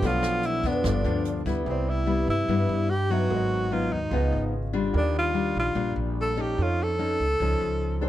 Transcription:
0.00 B1 B2 F3 A3 F4 A4 C#5, kick, closed hi-hat
0.04 D4 F4 D5
0.23 cross-stick, closed hi-hat
0.43 E4, closed hi-hat
0.63 F2 F3 B3 D4, kick, closed hi-hat
0.68 D4
0.82 G1 G2 F4 A4 B4, kick, cross-stick, closed hi-hat
0.87 D5
1.04 D2 F3 B3 D4, closed hi-hat
1.25 closed hi-hat
1.46 G3 B3 E4, kick, closed hi-hat
1.64 C2 C3 E4 G4 B4
1.69 C4 D5
1.90 E4
2.06 G3 B3 E4
2.28 G2 E4
2.48 G2 G3 B3 E4
2.69 G2
2.90 G4
3.09 F#3 B3 D#4 E4 F#4 G4 B4 E5
3.29 G#1 G#2 F#4 A#4 B4
3.35 D#5
3.71 F#3 B3 D#4 F4
3.92 D#2 D#4
4.10 C#2 C#3 F3 B3 D#4 F4 G#4 B4
4.15 D#5
4.32 G#1
4.73 G3 D4 F4
4.91 D#2 D#3 F4 G4
4.96 D4 A#4 D5
5.19 F4
5.34 G3 D4 F4
5.55 A#1
5.59 F4
5.75 A#1 A#2 G3 D4 F4
5.96 A#1
6.21 A4
6.37 C#4 D#4 A4
6.41 G4
6.55 F2 F3 D#4
6.59 F4 A4 C#5
6.83 A4
6.99 C#4 D#4 A4
7.20 C#2
7.40 C#2 F3 C#4 D#4 A4
7.61 C#2
8.00 D4 D#4 G#4 A4 C5 C#5

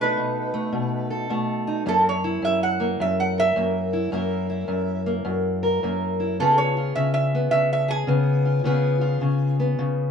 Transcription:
Already playing: B2 A3 A4
0.00 D#4 B4
0.17 B2
0.54 A3
0.72 B2
1.10 A4
1.30 B2 A3
1.67 D#4
1.86 F#2 A#3 E4 A4
2.09 C#5
2.24 E4
2.42 F#2 E5
2.63 F#5
2.80 A#3
3.00 F#2 E5
3.20 F#5
3.38 A#4 E5
3.56 F#2 A#3
3.93 E4
4.12 F#2 A#3 E4 A#4
4.50 E4
4.68 F#2
5.06 A#3
5.25 F#2
5.63 A#4
5.83 F#2 A#3
6.20 E4
6.40 C#3 B3 F4 G#4 A4
6.58 C#5
6.77 F4
6.96 C#3 E5
7.14 E5
7.35 B3
7.51 C#3 E5
7.73 E5
7.88 G#4 G#5
8.07 C#3 B3
8.45 F4
8.64 C#3 B3 F4 G#4
9.01 F4
9.21 C#3
9.60 B3
9.79 C#3

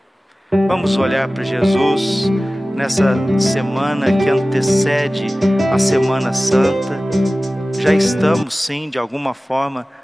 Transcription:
0.51 C3 G3 A3 E4 G4, shaker
0.70 C4, shaker
0.83 G3
1.00 E4, shaker
1.14 shaker
1.31 shaker
1.62 G3, shaker
1.74 G4, shaker
1.93 shaker
2.23 G3, shaker
2.36 shaker
2.54 shaker
2.84 shaker
2.97 G3 D4, shaker
3.15 C4, shaker
3.28 G3
3.45 E4, shaker
3.58 shaker
3.76 shaker
4.06 G3, shaker
4.19 G4, shaker
4.37 shaker
4.67 G3, shaker
4.81 shaker
4.98 shaker
5.29 shaker
5.42 G3 E4, shaker
5.59 E4, shaker
5.72 G3
5.90 G4, shaker
6.03 shaker
6.21 shaker
6.51 G3, shaker
6.64 C5, shaker
6.82 shaker
7.12 G3, shaker
7.26 shaker
7.43 shaker
7.74 shaker
7.87 B2 G3 A3 D4, shaker
8.04 B3, shaker
8.18 G3
8.35 D4, shaker

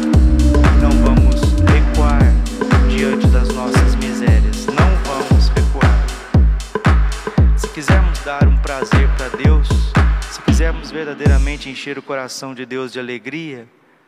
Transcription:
Already playing: A#3 D4 D#4 D5
0.03 closed hi-hat
0.13 C2, kick, closed hi-hat
0.39 closed hi-hat, open hi-hat
0.54 C2, cross-stick, snare, closed hi-hat
0.65 kick, snare, clap, closed hi-hat
0.80 closed hi-hat
0.91 G1, closed hi-hat, open hi-hat
1.06 cross-stick, closed hi-hat
1.17 kick, closed hi-hat
1.32 closed hi-hat
1.43 kick, cross-stick, closed hi-hat, open hi-hat
1.58 F2, closed hi-hat
1.68 kick, snare, clap, closed hi-hat
1.94 A#1, closed hi-hat, open hi-hat
2.10 G1, closed hi-hat
2.20 A3 C4 G4 B4, kick, closed hi-hat
2.46 closed hi-hat, open hi-hat
2.61 cross-stick, snare
2.72 kick, snare, clap, closed hi-hat
2.98 closed hi-hat, open hi-hat
3.13 cross-stick
3.24 kick, closed hi-hat
3.50 cross-stick, closed hi-hat, open hi-hat
3.66 snare
3.75 kick, snare, clap, closed hi-hat
4.01 closed hi-hat, open hi-hat
4.27 kick, closed hi-hat
4.53 closed hi-hat, open hi-hat
4.68 cross-stick, snare
4.78 kick, snare, clap, closed hi-hat
4.95 closed hi-hat
5.05 snare, closed hi-hat, open hi-hat
5.13 snare, closed hi-hat
5.20 cross-stick, snare, closed hi-hat
5.25 snare, closed hi-hat
5.31 kick, closed hi-hat
5.57 kick, cross-stick, closed hi-hat, open hi-hat
5.83 kick, snare, clap, closed hi-hat
6.08 closed hi-hat, open hi-hat
6.34 kick
6.60 open hi-hat
6.75 cross-stick
6.86 kick, clap
7.12 open hi-hat
7.27 cross-stick
7.38 kick
7.64 cross-stick, open hi-hat
7.89 kick, clap
8.15 open hi-hat
8.41 kick
8.67 open hi-hat
8.82 cross-stick
8.93 kick, clap
9.19 open hi-hat
9.34 cross-stick
9.45 kick
9.70 kick, cross-stick, open hi-hat
9.96 kick, clap
10.22 open hi-hat
10.48 kick, snare
11.26 kick, crash

